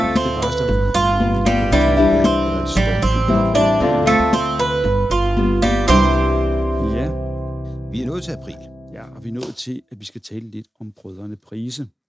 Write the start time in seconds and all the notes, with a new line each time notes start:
Already playing: A3 C4 F4
0.03 D2
0.16 C4, high conga
0.42 B4, high conga
0.68 G1, muted nylon-string guitar stroke, high conga
0.94 G1 F4, high conga
1.19 G3 B3 F4, high conga
1.45 G3 B3 F4, high conga
1.71 C2 C3 E3 G3 D4 E4, high conga
1.97 E3 G3 D4 E4, high conga
2.12 C2
2.24 C4, high conga
2.50 high conga
2.75 A1 G3, muted nylon-string guitar stroke, high conga, low conga
3.02 A1 C4, high conga, low conga
3.27 E3 G3 C4 E4, high conga
3.54 G3 C4 D4 E4
3.80 D2 D3 A3 C4 F4, high conga
4.06 A3 C4 F4, high conga
4.19 D2
4.33 C4, high conga
4.58 B4, high conga
4.84 G1, muted nylon-string guitar stroke, high conga
5.10 G1 F4, high conga
5.36 G3 B3 F4, high conga
5.62 G3 B3 F4, high conga
5.87 C2 C3 E3 G3 C4 D4 E4 G4 C5, low conga